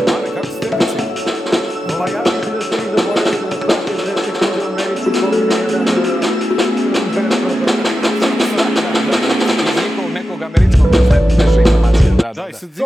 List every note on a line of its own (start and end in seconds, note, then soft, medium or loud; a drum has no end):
0.00 0.42 D4 medium
0.00 0.42 E4 medium
0.00 0.42 F#4 medium
0.00 0.42 A4 medium
0.00 0.41 B4 medium
0.00 0.42 C#5 loud
0.00 9.84 E6 medium
0.00 riser medium
0.07 snare loud
0.07 closed hi-hat medium
0.25 closed hi-hat medium
0.43 1.14 D4 loud
0.43 1.14 E4 medium
0.43 1.14 F#4 medium
0.43 1.14 A4 loud
0.43 1.14 C#5 loud
0.43 kick loud
0.43 closed hi-hat medium
0.62 kick loud
0.62 closed hi-hat medium
0.72 0.94 E5 medium
0.72 kick loud
0.80 snare loud
0.80 closed hi-hat medium
0.90 snare soft
0.98 1.35 F#5 medium
0.98 kick loud
0.98 closed hi-hat medium
1.16 1.87 D4 medium
1.16 1.87 E4 medium
1.16 1.87 F#4 medium
1.16 1.87 A4 medium
1.16 1.87 C#5 loud
1.16 closed hi-hat medium
1.26 snare medium
1.35 closed hi-hat medium
1.45 snare soft
1.52 snare loud
1.52 closed hi-hat medium
1.62 snare soft
1.70 closed hi-hat medium
1.89 2.59 D4 loud
1.89 2.59 E4 loud
1.89 2.59 F#4 loud
1.89 2.59 A4 loud
1.89 2.59 C#5 loud
1.89 kick loud
1.89 closed hi-hat medium
2.07 kick medium
2.07 closed hi-hat medium
2.25 snare loud
2.25 closed hi-hat medium
2.34 snare medium
2.43 kick medium
2.43 closed hi-hat medium
2.60 3.31 D4 medium
2.60 3.32 E4 medium
2.60 3.31 F#4 medium
2.60 3.31 A4 medium
2.60 3.31 C#5 loud
2.60 closed hi-hat loud
2.71 snare medium
2.79 kick medium
2.79 closed hi-hat medium
2.97 snare loud
2.97 closed hi-hat medium
3.15 snare loud
3.15 closed hi-hat medium
3.25 snare loud
3.25 closed hi-hat medium
3.33 4.04 D4 loud
3.33 4.04 E4 medium
3.33 4.04 F#4 loud
3.33 4.04 A4 loud
3.33 4.04 C#5 loud
3.33 kick loud
3.33 closed hi-hat medium
3.51 kick loud
3.51 closed hi-hat medium
3.61 kick loud
3.69 snare loud
3.69 closed hi-hat medium
3.80 snare soft
3.87 kick medium
3.87 open hi-hat medium
3.97 snare soft
4.05 4.76 D4 loud
4.05 4.76 E4 medium
4.05 4.76 F#4 medium
4.05 4.76 A4 medium
4.05 4.76 C#5 loud
4.05 closed hi-hat medium
4.16 snare medium
4.23 closed hi-hat medium
4.33 snare soft
4.41 snare loud
4.41 closed hi-hat medium
4.52 snare soft
4.60 closed hi-hat medium
4.77 5.48 A3 loud
4.77 5.48 B3 loud
4.77 5.48 C#4 medium
4.77 5.48 E4 loud
4.77 5.48 G#4 loud
4.77 snare soft
4.77 closed hi-hat medium
4.96 closed hi-hat medium
5.06 5.31 F#4 medium
5.14 snare soft
5.14 closed hi-hat medium
5.32 5.54 A4 medium
5.32 closed hi-hat medium
5.50 6.21 A3 medium
5.50 6.20 B3 medium
5.50 6.21 C#4 medium
5.50 6.21 E4 medium
5.50 6.21 G#4 loud
5.50 snare medium
5.50 closed hi-hat medium
5.68 closed hi-hat medium
5.86 snare medium
5.86 closed hi-hat medium
5.96 6.18 F#4 medium
6.04 closed hi-hat medium
6.22 6.93 A3 loud
6.22 6.93 B3 loud
6.22 6.93 C#4 loud
6.22 6.44 E4 medium
6.22 6.93 E4 loud
6.22 6.93 G#4 loud
6.22 snare medium
6.22 closed hi-hat medium
6.41 closed hi-hat medium
6.50 6.77 F#4 medium
6.58 snare medium
6.58 closed hi-hat loud
6.77 closed hi-hat medium
6.94 7.65 A3 loud
6.94 7.65 B3 medium
6.94 7.65 C#4 medium
6.94 7.65 E4 medium
6.94 7.65 G#4 loud
6.94 snare medium
6.94 closed hi-hat medium
7.12 closed hi-hat medium
7.30 snare medium
7.30 closed hi-hat medium
7.49 closed hi-hat medium
7.67 8.37 A3 loud
7.67 8.37 B3 loud
7.67 8.37 C#4 medium
7.67 8.37 E4 loud
7.67 8.37 G#4 loud
7.67 snare medium
7.67 closed hi-hat medium
7.84 snare medium
7.84 closed hi-hat medium
8.03 snare medium
8.03 closed hi-hat medium
8.21 snare medium
8.21 closed hi-hat medium
8.39 9.10 A3 loud
8.39 9.10 B3 medium
8.39 9.10 C#4 medium
8.39 9.10 E4 medium
8.39 9.10 G#4 loud
8.39 snare medium
8.39 closed hi-hat loud
8.57 snare medium
8.57 closed hi-hat medium
8.75 snare medium
8.75 closed hi-hat medium
8.94 snare medium
9.11 9.82 A3 loud
9.11 9.82 B3 loud
9.11 9.82 C#4 loud
9.11 9.82 E4 loud
9.11 9.82 G#4 loud
9.11 snare loud
9.11 closed hi-hat medium
9.22 snare medium
9.29 snare medium
9.39 snare medium
9.47 snare loud
9.47 closed hi-hat loud
9.57 snare medium
9.66 snare loud
9.66 open hi-hat medium
9.76 snare loud
10.56 11.09 B1 loud
10.56 11.27 D4 loud
10.56 11.27 E4 loud
10.56 11.27 F#4 loud
10.56 11.27 A4 loud
10.56 11.27 C#5 loud
10.56 kick loud
10.56 closed hi-hat medium
10.56 impact medium
10.74 kick loud
10.74 closed hi-hat medium
10.84 11.09 B4 medium
10.92 snare loud
10.92 closed hi-hat loud
11.03 snare medium
11.10 11.99 A1 medium
11.10 11.33 D5 medium
11.10 kick loud
11.10 closed hi-hat medium
11.28 11.99 D4 loud
11.28 11.99 E4 medium
11.28 11.99 F#4 medium
11.28 11.99 A4 medium
11.28 11.99 C#5 loud
11.28 closed hi-hat medium
11.38 snare medium
11.47 11.98 B4 loud
11.65 snare loud
11.65 closed hi-hat medium
11.83 closed hi-hat medium
11.93 snare medium
12.00 12.24 B1 loud
12.00 12.24 D4 loud
12.00 12.24 E4 loud
12.00 12.24 F#4 loud
12.00 12.24 A4 loud
12.00 12.24 C#5 loud
12.00 kick loud
12.00 closed hi-hat medium
12.19 snare loud
12.19 closed hi-hat medium